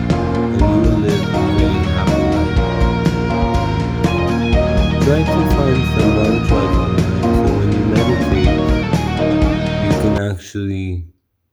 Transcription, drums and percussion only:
0.10 snare, ride
0.35 ride
0.59 kick, ride, tambourine
0.84 kick, ride, tambourine
1.09 snare, ride, tambourine
1.34 ride, tambourine
1.58 kick, ride, tambourine
1.83 snare, ride
2.07 snare, ride, tambourine
2.32 ride, tambourine
2.56 kick, ride, tambourine
2.80 kick, ride, tambourine
3.05 snare, ride, tambourine
3.30 ride
3.42 kick
3.54 kick, ride, tambourine
3.80 snare, ride
4.04 snare, ride, tambourine
4.27 ride, tambourine
4.53 kick, ride, tambourine
4.77 kick, ride, tambourine
5.01 snare, ride, tambourine
5.26 ride, tambourine
5.38 snare
5.50 kick, ride, tambourine
5.75 snare, ride
5.99 snare, ride, tambourine
6.24 ride, tambourine
6.49 kick, ride, tambourine
6.73 kick, ride, tambourine
6.98 snare, ride, tambourine
7.23 ride, tambourine
7.35 kick, snare
7.47 kick, ride, tambourine
7.72 snare, ride
7.96 snare, ride, tambourine
8.20 snare, tambourine
8.32 floor tom
8.44 kick, ride, tambourine
8.68 kick, ride, tambourine
8.93 snare, ride, tambourine
9.17 ride
9.30 snare
9.42 kick, ride, tambourine
9.66 ride
9.91 snare, ride, tambourine

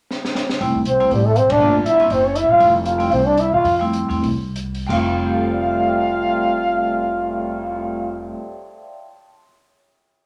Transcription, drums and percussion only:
0.11 snare
0.25 snare
0.35 snare
0.49 snare
0.61 kick, open hi-hat
0.75 kick
0.85 closed hi-hat
1.00 open hi-hat
1.11 kick, open hi-hat
1.36 closed hi-hat
1.50 kick, ride
1.86 closed hi-hat
2.00 open hi-hat
2.10 kick, open hi-hat
2.36 closed hi-hat
2.60 kick, open hi-hat
2.85 closed hi-hat
3.00 open hi-hat
3.11 kick, open hi-hat
3.38 closed hi-hat
3.64 kick, open hi-hat
3.93 closed hi-hat
4.11 open hi-hat
4.23 kick, open hi-hat
4.56 closed hi-hat
4.75 open hi-hat
4.89 kick, crash
5.10 cymbal swell

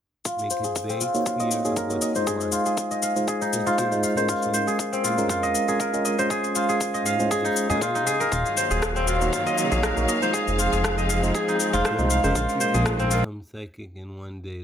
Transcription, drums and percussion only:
0.25 kick, cabasa
0.39 cabasa
0.50 cabasa
0.64 cabasa
0.76 kick, cabasa
0.89 cabasa
1.01 cabasa
1.15 cabasa
1.26 kick, cabasa
1.40 cabasa
1.51 cabasa
1.65 cabasa
1.76 kick, cabasa
1.90 cabasa
2.02 cabasa
2.15 cabasa
2.27 kick, cabasa
2.41 cabasa
2.52 cabasa
2.66 cabasa
2.77 kick, cabasa
2.91 cabasa
3.02 cabasa
3.16 cabasa
3.28 kick, cabasa
3.42 cabasa
3.53 cabasa
3.67 cabasa
3.78 kick, cabasa
3.92 cabasa
4.03 cabasa
4.17 cabasa
4.29 kick, cabasa
4.42 cabasa
4.54 cabasa
4.68 cabasa
4.79 kick, cabasa
4.93 cabasa
5.04 cabasa
5.18 cabasa
5.29 kick, cabasa
5.43 cabasa
5.55 cabasa
5.68 cabasa
5.80 kick, cabasa
5.94 cabasa
6.05 cabasa
6.19 cabasa
6.30 kick, cabasa
6.44 cabasa
6.55 cabasa
6.69 cabasa
6.81 kick, cabasa
6.94 cabasa
7.06 cabasa
7.20 cabasa
7.31 kick, cabasa
7.45 cabasa
7.56 cabasa
7.70 cabasa
7.82 kick, cabasa
7.95 cabasa
8.07 cabasa
8.21 cabasa
8.32 kick, cabasa
8.46 cabasa
8.57 cabasa
8.71 cabasa
8.82 kick, cross-stick, cabasa
8.96 cabasa
9.08 cabasa
9.21 cabasa
9.33 kick, cabasa
9.47 cabasa
9.58 cabasa
9.72 cabasa
9.83 kick, cross-stick, cabasa
9.97 cabasa
10.09 cabasa
10.22 cabasa
10.34 kick, cabasa
10.48 cabasa
10.59 cabasa
10.73 cabasa
10.84 kick, cross-stick, cabasa
10.98 cabasa
11.10 cabasa
11.23 cabasa
11.35 kick, cabasa
11.49 cabasa
11.60 cabasa
11.74 cabasa
11.85 kick, cross-stick, cabasa
11.99 cabasa
12.10 cabasa
12.24 cabasa
12.35 kick, cabasa
12.49 cabasa
12.61 cabasa
12.74 cabasa
12.86 kick, cross-stick, cabasa
12.99 cabasa
13.11 cabasa

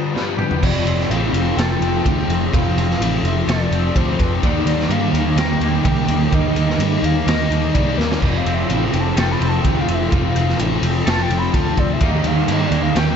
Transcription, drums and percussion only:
0.16 snare
0.39 mid tom
0.51 floor tom
0.63 kick, crash
0.87 ride
1.01 snare
1.11 ride
1.34 ride
1.58 snare, ride
1.82 ride
2.06 kick, ride
2.30 ride
2.54 kick, ride
2.78 ride
2.90 snare
3.02 ride
3.25 ride
3.48 snare, ride
3.72 ride
3.96 kick, ride
4.20 kick, ride
4.43 kick, ride
4.67 ride
4.80 snare
4.90 ride
5.15 ride
5.37 snare, ride
5.61 ride
5.85 kick, ride
6.08 ride
6.32 kick, ride
6.56 ride
6.70 snare
6.80 ride
7.04 ride
7.28 snare, ride
7.52 ride
7.75 kick, ride
8.00 snare
8.12 snare
8.22 kick, crash
8.46 ride
8.70 ride
8.93 ride
9.17 snare, ride
9.42 ride
9.64 kick, ride
9.88 ride
10.12 kick, ride
10.36 ride
10.49 snare
10.59 ride
10.83 ride
11.07 snare, ride
11.30 ride
11.54 kick, ride
11.77 kick, ride
12.00 kick, ride
12.24 ride
12.48 ride
12.72 ride
12.96 snare, ride

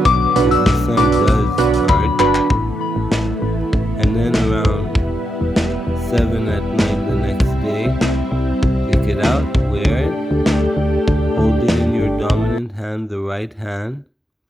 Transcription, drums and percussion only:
0.05 kick, closed hi-hat
0.36 closed hi-hat
0.51 closed hi-hat
0.66 kick, snare, closed hi-hat
0.97 closed hi-hat
1.12 closed hi-hat
1.28 kick, closed hi-hat
1.58 closed hi-hat
1.74 closed hi-hat
1.89 kick, clap
2.20 clap
2.35 clap
2.50 kick
3.12 snare
3.73 kick
4.03 kick
4.34 snare
4.65 kick
4.95 kick
5.56 snare
6.18 kick
6.79 snare
7.40 kick
8.01 snare
8.63 kick
8.93 kick
9.23 snare
9.55 kick
9.85 kick
10.46 snare
11.08 kick
11.69 snare
12.30 kick

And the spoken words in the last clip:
because the sun does charge. And then around 7 at night the next day, take it out, wear it, hold it in your dominant hand, the right hand,